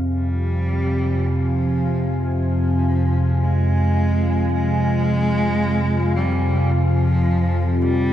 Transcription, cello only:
0.15 1.28 G3 medium
1.26 2.34 F3 medium
2.35 3.45 F3 medium
3.43 4.52 G#3 medium
4.52 6.18 G#3 loud
6.16 6.73 G3 medium
6.71 7.83 F3 medium
7.81 8.12 G3 medium

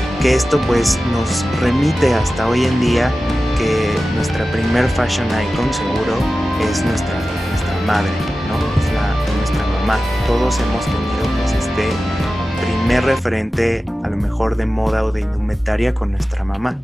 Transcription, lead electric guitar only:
0.00 0.61 D5 medium
0.62 1.32 D5 loud
1.29 1.64 E5 loud
1.63 1.95 C5 medium
1.95 2.28 B4 medium
2.29 2.95 C5 loud
2.95 3.99 D5 medium
3.96 4.29 F#5 loud
4.29 4.92 G5 medium
5.31 5.97 B4 medium
5.97 6.64 C5 loud
6.63 6.96 G5 loud
6.96 7.58 F5 loud
7.62 7.96 E5 loud
7.96 8.60 D5 loud
8.61 9.26 D5 loud
9.27 9.89 D5 loud
9.91 10.58 B4 medium
10.59 11.24 D5 loud
11.25 11.87 D5 loud
11.91 12.25 E5 loud
12.23 13.19 C5 medium

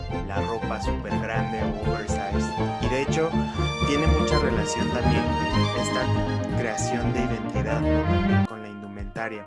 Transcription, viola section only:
0.12 0.20 C4 soft
0.12 0.20 F4 soft
0.36 0.45 C4 soft
0.36 0.44 F4 soft
0.61 0.69 C4 soft
0.61 0.69 E4 soft
0.86 0.94 C4 soft
0.86 0.95 E4 soft
1.11 1.19 A3 soft
1.11 1.19 F4 soft
1.36 1.45 A3 soft
1.36 1.44 F4 soft
1.62 1.70 A3 soft
1.62 1.70 F4 soft
1.87 1.95 A3 soft
1.87 1.95 F4 soft
2.10 2.18 A3 soft
2.10 2.18 F4 soft
2.33 2.41 A3 soft
2.33 2.41 F4 soft
2.58 2.66 A3 soft
2.58 2.67 E4 soft
2.81 2.89 A3 soft
2.81 2.90 E4 soft
3.07 3.15 A3 soft
3.07 3.15 F4 soft
3.32 3.40 A3 soft
3.32 3.40 F4 soft
3.57 3.62 F3 medium
3.57 3.62 F4 medium
3.82 3.86 F3 soft
3.82 3.87 F4 soft
3.94 3.99 F3 soft
3.94 3.99 F4 medium
4.06 4.11 F3 medium
4.06 4.11 F4 medium
4.18 4.23 F3 soft
4.18 4.23 F4 medium
4.31 4.35 F3 soft
4.31 4.35 F4 medium
4.43 4.47 F3 medium
4.43 4.47 F4 soft
4.54 4.59 G3 medium
4.54 4.59 D#4 medium
4.78 4.84 G3 medium
4.78 4.83 D#4 medium
4.90 4.95 G3 medium
4.90 4.95 D#4 soft
5.02 5.07 G3 medium
5.02 5.08 D#4 medium
5.14 5.19 G3 medium
5.14 5.20 D#4 medium
5.26 5.31 G3 medium
5.26 5.31 D#4 medium
5.39 5.45 G3 medium
5.39 5.44 D#4 medium
5.52 5.57 C4 medium
5.52 5.57 D#4 medium
5.76 5.81 C4 soft
5.76 5.81 D#4 medium
5.89 5.94 C4 soft
5.89 5.94 D#4 medium
6.01 6.06 C4 medium
6.01 6.06 D#4 medium
6.14 6.20 C4 soft
6.14 6.19 D#4 soft
6.26 6.31 C4 soft
6.26 6.32 D#4 medium
6.39 6.45 C4 soft
6.39 6.44 D#4 soft
6.51 6.57 A#3 medium
6.51 6.57 D#4 medium
6.78 6.83 A#3 soft
6.78 6.83 D#4 soft
6.90 6.96 A#3 soft
6.90 6.96 D#4 soft
7.03 7.08 A#3 medium
7.03 7.09 D4 soft
7.16 7.22 A#3 soft
7.16 7.22 D4 soft
7.30 7.35 A#3 soft
7.30 7.35 D4 soft
7.43 7.48 A#3 soft
7.43 7.48 D4 soft
7.55 7.60 C3 medium
7.69 7.81 D3 soft
7.80 8.05 D#3 medium
8.05 8.29 F3 medium
8.29 8.45 G3 medium

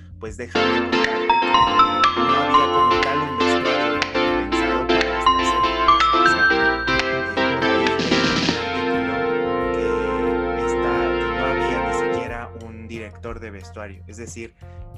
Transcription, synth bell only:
1.29 1.55 A#5 medium
1.54 1.80 C6 loud
1.79 2.05 E6 loud
2.04 2.55 D6 medium
2.54 3.98 C6 medium
5.26 5.90 C6 medium
5.88 6.00 D6 medium
6.01 6.26 E6 loud
6.26 7.95 G6 loud

